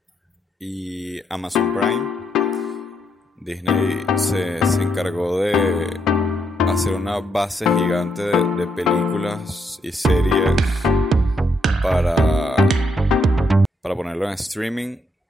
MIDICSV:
0, 0, Header, 1, 4, 480
1, 0, Start_track
1, 0, Tempo, 530973
1, 1407, Time_signature, 4, 2, 24, 8
1, 12342, End_track
2, 0, Start_track
2, 0, Title_t, "Synth pluck"
2, 0, Program_c, 0, 84
2, 1404, Note_on_c, 0, 58, 83
2, 1406, Note_on_c, 0, 62, 77
2, 1408, Note_on_c, 0, 65, 78
2, 1409, Note_on_c, 0, 67, 88
2, 1544, Note_off_c, 0, 58, 0
2, 1545, Note_off_c, 0, 62, 0
2, 1546, Note_off_c, 0, 65, 0
2, 1547, Note_off_c, 0, 67, 0
2, 1645, Note_on_c, 0, 58, 78
2, 1646, Note_on_c, 0, 62, 73
2, 1647, Note_on_c, 0, 65, 74
2, 1649, Note_on_c, 0, 67, 88
2, 1912, Note_off_c, 0, 58, 0
2, 1913, Note_off_c, 0, 62, 0
2, 1913, Note_off_c, 0, 65, 0
2, 1914, Note_off_c, 0, 67, 0
2, 2125, Note_on_c, 0, 58, 82
2, 2127, Note_on_c, 0, 62, 77
2, 2128, Note_on_c, 0, 65, 75
2, 2130, Note_on_c, 0, 67, 91
2, 2659, Note_off_c, 0, 58, 0
2, 2660, Note_off_c, 0, 62, 0
2, 2660, Note_off_c, 0, 65, 0
2, 2661, Note_off_c, 0, 67, 0
2, 3327, Note_on_c, 0, 43, 83
2, 3327, Note_on_c, 0, 58, 78
2, 3328, Note_on_c, 0, 60, 73
2, 3330, Note_on_c, 0, 63, 77
2, 3330, Note_on_c, 0, 67, 94
2, 3528, Note_off_c, 0, 43, 0
2, 3528, Note_off_c, 0, 58, 0
2, 3528, Note_off_c, 0, 60, 0
2, 3529, Note_off_c, 0, 63, 0
2, 3529, Note_off_c, 0, 67, 0
2, 3690, Note_on_c, 0, 43, 78
2, 3692, Note_on_c, 0, 58, 75
2, 3693, Note_on_c, 0, 60, 71
2, 3694, Note_on_c, 0, 63, 72
2, 3696, Note_on_c, 0, 67, 89
2, 3956, Note_off_c, 0, 43, 0
2, 3956, Note_off_c, 0, 58, 0
2, 3957, Note_off_c, 0, 60, 0
2, 3957, Note_off_c, 0, 63, 0
2, 3958, Note_off_c, 0, 67, 0
2, 4171, Note_on_c, 0, 43, 86
2, 4172, Note_on_c, 0, 58, 81
2, 4174, Note_on_c, 0, 60, 81
2, 4175, Note_on_c, 0, 63, 81
2, 4176, Note_on_c, 0, 67, 95
2, 4699, Note_off_c, 0, 43, 0
2, 4700, Note_off_c, 0, 58, 0
2, 4701, Note_off_c, 0, 60, 0
2, 4701, Note_off_c, 0, 63, 0
2, 4702, Note_off_c, 0, 67, 0
2, 5005, Note_on_c, 0, 41, 87
2, 5005, Note_on_c, 0, 57, 78
2, 5007, Note_on_c, 0, 62, 83
2, 5008, Note_on_c, 0, 63, 79
2, 5009, Note_on_c, 0, 67, 95
2, 5395, Note_off_c, 0, 41, 0
2, 5396, Note_off_c, 0, 57, 0
2, 5396, Note_off_c, 0, 62, 0
2, 5397, Note_off_c, 0, 63, 0
2, 5397, Note_off_c, 0, 67, 0
2, 5484, Note_on_c, 0, 41, 83
2, 5485, Note_on_c, 0, 57, 79
2, 5486, Note_on_c, 0, 62, 75
2, 5487, Note_on_c, 0, 63, 71
2, 5489, Note_on_c, 0, 67, 91
2, 5752, Note_off_c, 0, 41, 0
2, 5752, Note_off_c, 0, 57, 0
2, 5753, Note_off_c, 0, 62, 0
2, 5753, Note_off_c, 0, 63, 0
2, 5754, Note_off_c, 0, 67, 0
2, 5965, Note_on_c, 0, 41, 85
2, 5966, Note_on_c, 0, 57, 75
2, 5967, Note_on_c, 0, 62, 78
2, 5968, Note_on_c, 0, 63, 76
2, 5969, Note_on_c, 0, 65, 90
2, 6499, Note_off_c, 0, 41, 0
2, 6499, Note_off_c, 0, 57, 0
2, 6500, Note_off_c, 0, 62, 0
2, 6500, Note_off_c, 0, 63, 0
2, 6501, Note_off_c, 0, 65, 0
2, 6922, Note_on_c, 0, 53, 90
2, 6923, Note_on_c, 0, 58, 78
2, 6925, Note_on_c, 0, 62, 84
2, 6926, Note_on_c, 0, 65, 80
2, 6927, Note_on_c, 0, 69, 93
2, 7404, Note_off_c, 0, 53, 0
2, 7405, Note_off_c, 0, 58, 0
2, 7406, Note_off_c, 0, 62, 0
2, 7406, Note_off_c, 0, 65, 0
2, 7407, Note_off_c, 0, 69, 0
2, 7532, Note_on_c, 0, 53, 79
2, 7533, Note_on_c, 0, 58, 76
2, 7534, Note_on_c, 0, 62, 72
2, 7534, Note_on_c, 0, 65, 76
2, 7536, Note_on_c, 0, 69, 88
2, 7796, Note_off_c, 0, 53, 0
2, 7797, Note_off_c, 0, 58, 0
2, 7797, Note_off_c, 0, 62, 0
2, 7798, Note_off_c, 0, 65, 0
2, 7798, Note_off_c, 0, 69, 0
2, 8011, Note_on_c, 0, 53, 86
2, 8012, Note_on_c, 0, 58, 81
2, 8013, Note_on_c, 0, 62, 81
2, 8015, Note_on_c, 0, 65, 77
2, 8016, Note_on_c, 0, 69, 93
2, 8539, Note_off_c, 0, 53, 0
2, 8540, Note_off_c, 0, 58, 0
2, 8540, Note_off_c, 0, 62, 0
2, 8541, Note_off_c, 0, 65, 0
2, 8542, Note_off_c, 0, 69, 0
2, 9084, Note_on_c, 0, 58, 82
2, 9086, Note_on_c, 0, 62, 76
2, 9087, Note_on_c, 0, 65, 76
2, 9089, Note_on_c, 0, 67, 94
2, 9224, Note_off_c, 0, 58, 0
2, 9225, Note_off_c, 0, 62, 0
2, 9225, Note_off_c, 0, 65, 0
2, 9227, Note_off_c, 0, 67, 0
2, 9323, Note_on_c, 0, 58, 83
2, 9325, Note_on_c, 0, 62, 75
2, 9326, Note_on_c, 0, 65, 71
2, 9327, Note_on_c, 0, 67, 94
2, 9591, Note_off_c, 0, 58, 0
2, 9592, Note_off_c, 0, 62, 0
2, 9593, Note_off_c, 0, 65, 0
2, 9593, Note_off_c, 0, 67, 0
2, 9804, Note_on_c, 0, 58, 83
2, 9806, Note_on_c, 0, 62, 75
2, 9807, Note_on_c, 0, 65, 75
2, 9808, Note_on_c, 0, 67, 91
2, 10338, Note_off_c, 0, 58, 0
2, 10339, Note_off_c, 0, 62, 0
2, 10340, Note_off_c, 0, 65, 0
2, 10341, Note_off_c, 0, 67, 0
2, 11004, Note_on_c, 0, 58, 86
2, 11005, Note_on_c, 0, 60, 78
2, 11007, Note_on_c, 0, 63, 76
2, 11008, Note_on_c, 0, 67, 93
2, 11206, Note_off_c, 0, 58, 0
2, 11207, Note_off_c, 0, 60, 0
2, 11208, Note_off_c, 0, 63, 0
2, 11208, Note_off_c, 0, 67, 0
2, 11370, Note_on_c, 0, 58, 80
2, 11372, Note_on_c, 0, 60, 76
2, 11373, Note_on_c, 0, 63, 72
2, 11374, Note_on_c, 0, 67, 94
2, 11635, Note_off_c, 0, 58, 0
2, 11636, Note_off_c, 0, 60, 0
2, 11637, Note_off_c, 0, 63, 0
2, 11637, Note_off_c, 0, 67, 0
2, 11850, Note_on_c, 0, 58, 90
2, 11852, Note_on_c, 0, 60, 80
2, 11853, Note_on_c, 0, 63, 77
2, 11855, Note_on_c, 0, 67, 94
2, 12342, Note_off_c, 0, 58, 0
2, 12342, Note_off_c, 0, 60, 0
2, 12342, Note_off_c, 0, 63, 0
2, 12342, Note_off_c, 0, 67, 0
2, 12342, End_track
3, 0, Start_track
3, 0, Title_t, "FM bass"
3, 0, Program_c, 1, 39
3, 9086, Note_on_c, 1, 31, 103
3, 9329, Note_off_c, 1, 31, 0
3, 9453, Note_on_c, 1, 29, 86
3, 9612, Note_off_c, 1, 29, 0
3, 9806, Note_on_c, 1, 31, 83
3, 9965, Note_off_c, 1, 31, 0
3, 10048, Note_on_c, 1, 31, 87
3, 10206, Note_off_c, 1, 31, 0
3, 10285, Note_on_c, 1, 29, 84
3, 10444, Note_off_c, 1, 29, 0
3, 10527, Note_on_c, 1, 31, 85
3, 10685, Note_off_c, 1, 31, 0
3, 10765, Note_on_c, 1, 29, 92
3, 10924, Note_off_c, 1, 29, 0
3, 11006, Note_on_c, 1, 31, 106
3, 11165, Note_off_c, 1, 31, 0
3, 11373, Note_on_c, 1, 43, 95
3, 11447, Note_off_c, 1, 43, 0
3, 11725, Note_on_c, 1, 31, 84
3, 11884, Note_off_c, 1, 31, 0
3, 12092, Note_on_c, 1, 31, 93
3, 12167, Note_off_c, 1, 31, 0
3, 12204, Note_on_c, 1, 43, 99
3, 12342, Note_off_c, 1, 43, 0
3, 12342, End_track
4, 0, Start_track
4, 0, Title_t, "Drums"
4, 9086, Note_on_c, 9, 36, 99
4, 9176, Note_off_c, 9, 36, 0
4, 9566, Note_on_c, 9, 36, 113
4, 9567, Note_on_c, 9, 26, 100
4, 9657, Note_off_c, 9, 26, 0
4, 9657, Note_off_c, 9, 36, 0
4, 10048, Note_on_c, 9, 36, 108
4, 10139, Note_off_c, 9, 36, 0
4, 10526, Note_on_c, 9, 26, 112
4, 10527, Note_on_c, 9, 36, 115
4, 10616, Note_off_c, 9, 26, 0
4, 10617, Note_off_c, 9, 36, 0
4, 11006, Note_on_c, 9, 36, 102
4, 11096, Note_off_c, 9, 36, 0
4, 11486, Note_on_c, 9, 26, 98
4, 11486, Note_on_c, 9, 36, 114
4, 11576, Note_off_c, 9, 26, 0
4, 11576, Note_off_c, 9, 36, 0
4, 11967, Note_on_c, 9, 36, 104
4, 12058, Note_off_c, 9, 36, 0
4, 12342, End_track
0, 0, End_of_file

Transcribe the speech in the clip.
y Amazon Prime. Disney se, encargó de hacer una base gigante de, películas y series para, para ponerlo en streaming.